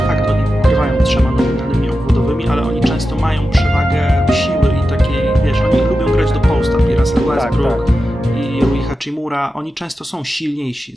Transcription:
Already playing: fingered electric bass G1, clean electric guitar F2 D#3 G#3 C4, analog synth pad C3 F3 G#3 D#4, tine electric piano G#3 D#4 F4 C5, synth keys D#5
0.27 fingered electric bass G#1, clean electric guitar G#3, closed hi-hat
0.46 closed hi-hat
0.62 fingered electric bass A#1, clean electric guitar A#2, analog synth pad C#3 F3 A#3 F4, tine electric piano A#3 C#4 F4, synth keys C5, kick, closed hi-hat
0.67 tine electric piano A#4
0.83 closed hi-hat
1.00 fingered electric bass A#1, clean electric guitar G#3, kick, closed hi-hat
1.19 clean electric guitar A#3, kick, closed hi-hat
1.38 clean electric guitar F3, synth keys A#4, snare, closed hi-hat
1.73 fingered electric bass A#1, clean electric guitar A#3, closed hi-hat
1.92 closed hi-hat
2.09 fingered electric bass A#2, clean electric guitar F3, kick, closed hi-hat
2.27 closed hi-hat
2.45 fingered electric bass A#1, clean electric guitar A#3, closed hi-hat
2.64 closed hi-hat
2.81 fingered electric bass A#1, clean electric guitar C#4, snare, closed hi-hat
3.00 closed hi-hat
3.17 fingered electric bass G1, clean electric guitar A#3, closed hi-hat
3.37 closed hi-hat
3.52 fingered electric bass F1, clean electric guitar F2, analog synth pad C3 G#3 D#4, tine electric piano G#3 D#4, kick, closed hi-hat
3.56 tine electric piano F4 C5, synth keys F5
3.90 fingered electric bass F1, clean electric guitar G#3, closed hi-hat
4.09 kick, closed hi-hat
4.28 clean electric guitar D#3, synth keys D#5, snare, closed hi-hat
4.63 fingered electric bass F1, clean electric guitar G#3, kick, closed hi-hat
4.82 closed hi-hat
4.99 fingered electric bass A#1, clean electric guitar D#3, synth keys C5, kick, closed hi-hat
5.18 closed hi-hat
5.35 fingered electric bass G#1, clean electric guitar G#3, kick, closed hi-hat
5.53 synth keys C5, closed hi-hat
5.71 fingered electric bass A#1, clean electric guitar C4, snare, closed hi-hat
6.06 fingered electric bass G#1, clean electric guitar G#3, synth keys G#4, closed hi-hat
6.26 closed hi-hat
6.41 fingered electric bass A#1, clean electric guitar A#2, analog synth pad C#3 A#3 F4, tine electric piano A#3 C#4 F4, synth keys A#4, kick, closed hi-hat
6.46 tine electric piano C#5
6.79 fingered electric bass A#1, clean electric guitar A#3, kick, closed hi-hat
6.98 kick, closed hi-hat
7.16 clean electric guitar F3, snare, closed hi-hat
7.34 closed hi-hat
7.52 fingered electric bass A#1, clean electric guitar A#3, closed hi-hat
7.70 closed hi-hat
7.87 fingered electric bass A#2, clean electric guitar F3, kick, closed hi-hat
8.24 fingered electric bass A#2, clean electric guitar A#3, closed hi-hat
8.43 closed hi-hat
8.60 fingered electric bass A#1, clean electric guitar C#4, snare, closed hi-hat

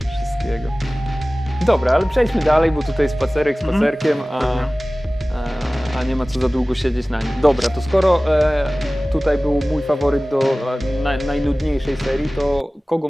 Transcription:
Already playing: ambient pad C3
0.01 analog synth bass G1, soft synth lead F5, kick, ride
0.40 kick, ride
0.68 soft synth lead G#5
0.80 soft synth lead G5, snare, ride
1.06 snare
1.21 analog synth bass C#2, ride
1.46 soft synth lead G#5, snare
1.61 ride
1.66 soft synth lead A#5
2.01 analog synth bass G1, kick, ride
2.26 soft synth lead G5, snare
2.41 snare, ride
2.65 kick
2.81 ride
2.85 soft synth lead D#5
3.21 kick, ride
3.61 kick, ride
4.00 snare, ride
4.41 analog synth bass G#1, ride
4.80 analog synth bass D#1, ride
5.04 kick
5.21 kick, ride
5.46 snare
5.61 analog synth bass C2, snare, ride
5.73 snare, ride
5.85 snare, ride
5.93 snare, ride
6.01 analog synth bass G#1, ride
6.26 analog synth bass G#1
6.41 analog synth bass G1, ambient pad C3, kick, ride
6.81 kick, ride
7.21 snare, ride
7.25 soft synth lead G5
7.47 snare
7.61 analog synth bass C#2, ride
7.66 soft synth lead F5
7.86 snare
8.02 soft synth lead D#5, ride
8.41 analog synth bass G1, kick, ride
8.66 snare
8.81 soft synth lead C#5, snare, ride
9.05 kick
9.21 ride
9.61 soft synth lead C5, kick, ride
10.01 soft synth lead D#5, kick, ride
10.41 snare, ride
10.80 analog synth bass G#1, soft synth lead C5, ride
11.20 analog synth bass D#1, ride
11.44 kick
11.60 kick, ride
11.85 snare
12.00 snare, ride
12.25 snare
12.40 ride

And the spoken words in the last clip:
Wszystkiego. Dobra, ale przejdźmy dalej, bo tutaj spacerek Mhm. spacerkiem, a, a, a nie ma co za długo siedzieć na nich. Dobra, to skoro e, tutaj był mój faworyt do e, naj, najnudniejszej serii, to kogo